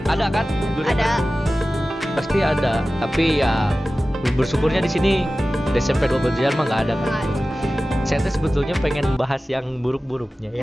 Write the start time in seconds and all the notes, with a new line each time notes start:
Already playing: A4 G5
0.05 G1 C3 F3 G3 D4 D5, kick, cross-stick, low conga, shaker
0.33 C4 B4 D5, cross-stick, shaker
0.49 A1 C3 F3 G3 D4 A4 C5, kick, low bongo, shaker
0.62 high bongo, shaker
0.78 low bongo
0.89 G1 C3 F3 G3 D4 E4 G4, kick, high bongo, shaker
1.05 cross-stick, shaker
1.17 A1 C3 F3 G3 D4 G4 C5, kick, low conga, shaker
1.46 E4 F4 A4, kick, open hi-hat, low bongo, low conga, shaker
1.60 G1 C3 F3 G3 D4, cross-stick, shaker
1.74 high bongo, shaker
1.90 E4 G4
2.01 C3 F3 G3 D4 E4 F4 A4, clap, shaker
2.17 cross-stick, shaker
2.30 G1 C3 F3 G3 D4, cross-stick, low conga, shaker
2.57 B4 D5, cross-stick, shaker
2.73 F1 C3 F3 G3 D4 A4 C5, low bongo, shaker
2.86 C4, high bongo, shaker
3.02 low bongo
3.13 G1 C3 F3 G3 D4 F4 A4, clap, high bongo, shaker
3.29 cross-stick, high bongo, shaker
3.41 G1 C3 F3 G3 D4 G4, kick, low conga, shaker
3.57 mid tom
3.70 B4 D5, kick, low bongo, low conga, shaker
3.85 F1 C3 F3 G3 D4, cross-stick, shaker
3.98 kick, high bongo, shaker
4.15 A4 C5
4.26 C3 F3 G3 D4, kick, clap, shaker
4.42 B4 D5, cross-stick, shaker
4.54 A1 C3 G3 A3 B3 D4 B4, kick, cross-stick, low conga, shaker
4.82 C4 B4 D5, cross-stick, shaker
4.97 C2 C3 G3 D4 A4 B4 C5, kick, low bongo, shaker
5.11 high bongo, shaker
5.26 low bongo
5.38 A1 C3 G3 B3 D4 F4 A4, kick, high bongo, shaker
5.54 cross-stick, shaker
5.66 C2 C3 G3 B3 D4 A4 C5, kick, low conga, shaker
5.94 E4 F4 A4, kick, open hi-hat, low bongo, low conga, shaker
6.09 A1 C3 G3 B3 D4, cross-stick, shaker
6.23 high bongo, shaker
6.39 E4 G4
6.50 C3 G3 B3 D4 E4 F4 A4, clap, shaker
6.66 cross-stick, shaker
6.78 A1 C3 G3 B3 D4, cross-stick, low conga, shaker
7.06 B4 D5, cross-stick, shaker
7.22 G1 C3 G3 B3 D4 A4 C5, low bongo, shaker
7.35 C4, high bongo, shaker
7.51 low bongo
7.62 A1 C3 G3 B3 D4 F4 A4, high bongo, shaker
7.78 cross-stick, shaker
7.90 A1 C3 G3 B3 D4 A4 C5, kick, low conga, shaker
8.19 F4 A4, kick, open hi-hat, low bongo, low conga, shaker
8.34 G1 C3 G3 D4 B4, cross-stick, shaker
8.47 kick, high bongo, shaker
8.63 E4 G4
8.74 C3 G3 B3 D4, kick, clap, shaker
8.91 F4 A4, cross-stick, shaker
9.03 G1 C3 F3 G3 D4 C5 D5 G5, kick, cross-stick, low conga, shaker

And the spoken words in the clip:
Ada kan? Guru yang Ada. baik? Pasti ada, tapi ya bersyukurnya di sini di SMP 12 Jalan mah nggak ada kan. Nggak ada. Saya tuh sebetulnya pengen bahas yang buruk-buruknya ya.